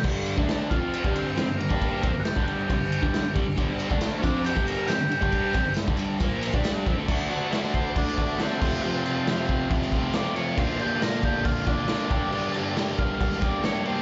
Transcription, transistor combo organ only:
\new Staff \with { instrumentName = "Transistor combo organ" } { \time 4/4 \key g \minor \tempo 4 = 137 r4. f'4 c'4 bes8~ | bes4 <fis g>8 <fis g>2 r8 | r4. <cis' d'>8 g'8 bes'8 g'4~ | g'4 r2. |
r4. c''8 d'4 <b c'>4 | <b c'>2 r4 d''8 cis''8 | c''8 g'8 bes'8 g'8 f'8 d'4.~ | d'8 r4 f''4 d''8 cis''8 c''8 | }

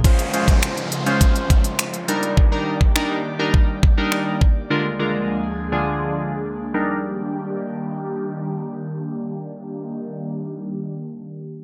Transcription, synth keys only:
\new Staff \with { instrumentName = "Synth keys" } { \time 4/4 \key ees \major \tempo 4 = 103 <aes des' f' c''>16 r16 <aes des' f' c''>8. r8 <aes des' f' c''>4 r8. <g d' ees' bes'>8 | r16 <g d' ees' bes'>8 r16 <g d' ees' bes'>8 r16 <g d' ees' bes'>8 r8 <g d' ees' bes'>8. r8 | <d aes d' f' bes'>16 r16 <d aes d' f' bes'>8. r8 <d aes d' f' aes'>4 r8. <g d' ees' bes'>8 | r1 |
r1 | }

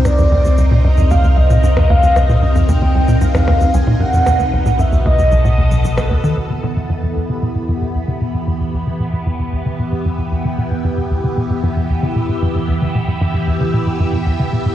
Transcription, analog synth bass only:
\new Staff \with { instrumentName = "Analog synth bass" } { \clef bass \time 4/4 \key c \minor \tempo 4 = 114 g,16 f,16 ees,16 ees,16 c,16 bes,16 g,16 f,16 ees,16 ees,16 c,16 bes,16 g,16 f,16 ees,16 ees,16 | c,16 bes,16 g,16 f,16 ees,16 ees,16 c,16 bes,16 g,16 f,16 ees,16 ees,16 c,16 bes,16 g,16 f,16 | dis,16 dis,16 b,,16 a,16 fis,16 dis,16 dis,16 dis,16 b,,16 a,16 dis,16 b,,16 b,,16 b,,16 dis,16 dis16 | \key e \minor e,16 d16 b,16 a,16 g,16 g,16 e,16 d16 b,16 a,16 g,16 g,16 e,16 d16 b,16 a,16 |
g,16 g,16 e,16 d16 b,16 a,16 g,16 g,16 e,16 d16 b,16 a,16 g,16 g,16 e,16 d16 | b,16 a,16 g,16 g,16 e,16 d16 b,16 a,16 g,16 g,16 e,16 d16 b,16 a,16 g,16 g,16 | e,16 d16 b,16 a,16 g,16 g,16 e,16 d16 b,16 a,16 g,16 g,16 e,16 d16 b,16 a,16 | }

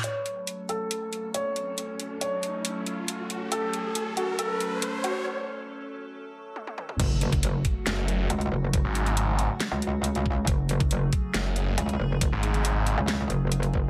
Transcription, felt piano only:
\new Staff \with { instrumentName = "Felt piano" } { \time 4/4 \key fis \minor \tempo 4 = 138 cis''4. a'4. cis''4~ | cis''4 cis''2. | a'4. fis'8 a'4. fis'8 | r1 |
r1 | r1 | r1 | r1 | }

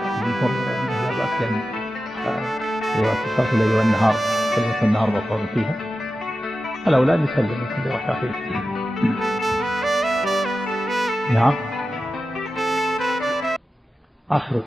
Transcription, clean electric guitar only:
\new Staff \with { instrumentName = "Clean electric guitar" } { \time 4/4 \key g \major \tempo 4 = 141 <g b e' g'>8 e'8 b8 e'8 b8 g'8 e'8 b8 | a8 c'16 d'16 a8 d'8 a8 fis'8 d'8 a8 | a8 d'8 a8 d'8 a8 fis'8 d'8 a8 | a8 a8 d'8 a8 d'8 fis'8 a8 e'16 fis'16 |
a8 a8 d'8 a8 d'8 fis'8 a8 fis'8 | g8 b8 a'8 b8 a'8 b8 d'8 b8 | g8 b8 a'8 b8 a'8 b8 d'8 b8 | e8 c'8 g'16 a'16 c'8 a'8 c'8 d'16 e'16 c'8 | }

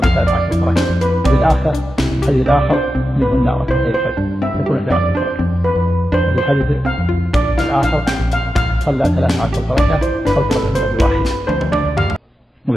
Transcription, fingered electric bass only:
\new Staff \with { instrumentName = "Fingered electric bass" } { \clef bass \time 5/8 \key c \major \tempo 4 = 123 f,4 f,8. f,8. | c,8 c,4 c,16 c,8. | c,8 r8 c,8. c,8. | c,8 r8 g,8. g,8. |
f,8 r8 f,8. f,8. | f,8 r8 c,8. f,8. | bes,,8 r8 bes,,8. bes,,8. | bes,,8 r8 f,8. a,,8. |
g,,8 r8 g,,8. g,,8. | g,,8 r8 d,8. d,8. | }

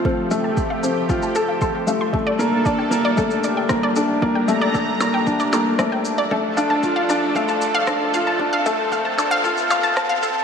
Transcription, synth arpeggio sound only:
\new Staff \with { instrumentName = "Synth arpeggio sound" } { \time 4/4 \key g \minor \tempo 4 = 115 a'16 r16 a'16 a''16 r16 f''16 a'16 r16 a'16 a''16 a'16 f''16 c'''16 r16 f''16 c'''16 | r16 d''16 a'16 r16 d''16 g''16 r16 d''16 a'16 r16 d''16 g''16 r16 d''16 a'16 r16 | d''16 g''16 r16 d''16 a'16 r16 d''16 g''16 r16 d''16 a'16 r16 d''16 g''16 r16 d''16 | a'16 r16 f''16 a''16 r16 f''16 a'16 r16 f''16 a''16 r16 f''16 a'16 r16 f''16 a''16 |
r16 f''16 a'16 r16 f''16 a''16 r16 f''16 a'16 r16 f''16 a''16 r16 f''16 a'16 r16 | }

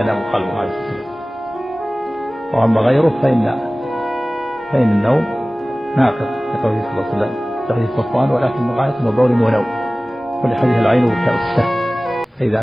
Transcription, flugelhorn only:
\new Staff \with { instrumentName = "Flugelhorn" } { \time 7/8 \key bes \phrygian \tempo 4 = 120 bes'4 aes'4 f'4 ges'8 | aes'4 bes'4 aes'4 r8 | r8 ces''4. bes'4. | aes'2. bes'8 |
aes'4 ges'4 f'8 ges'4 | aes'4 bes'2 r8 | aes'4 bes'4 des''8. des''16 ces''8 | }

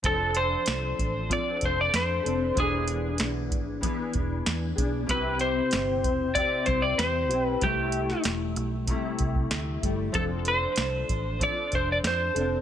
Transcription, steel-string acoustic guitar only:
\new Staff \with { instrumentName = "Steel-string acoustic guitar" } { \time 4/4 \key f \lydian \tempo 4 = 95 <f c' d' a'>2 <f c' d' a'>4. <c' d' a'>8 | <e b d' gis'>2 <e b d' gis'>4. <b d' gis'>8 | <c c' e' g'>2 <c c' e' g'>4. <c' e' g'>8 | <g a e'>2 <c g a e'>4. <g a e'>8 |
<f c' d' a'>2 <f c' d' a'>4. <c' d' a'>8 | }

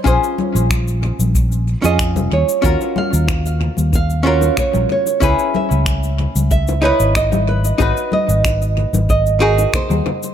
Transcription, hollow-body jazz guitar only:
\new Staff \with { instrumentName = "Hollow-body jazz guitar" } { \time 4/4 \key aes \dorian \tempo 4 = 93 <des' f' aes' c''>2~ <des' f' aes' c''>8 r16 <des' f' aes' ees''>4~ <des' f' aes' ees''>16 | <des' f' ges' bes'>2~ <des' f' ges' bes'>8 <des' f' ges' bes'>4. | <des' fes' aes' ces''>2~ <des' fes' aes' ces''>8 <ees' fes' aes' ces''>4. | <ees' ges' aes' ces''>2~ <ees' ges' aes' ces''>8 <ees' ges' aes' bes'>4 r8 | }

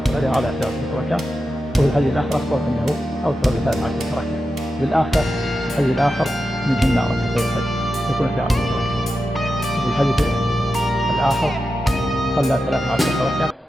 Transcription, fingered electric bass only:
\new Staff \with { instrumentName = "Fingered electric bass" } { \clef bass \time 3/4 \key bes \major \tempo 4 = 107 ees,2. | ees,2. | ees,2. | bes,,2. |
bes,,2. | bes,,2. | bes,,2. | c,2. | }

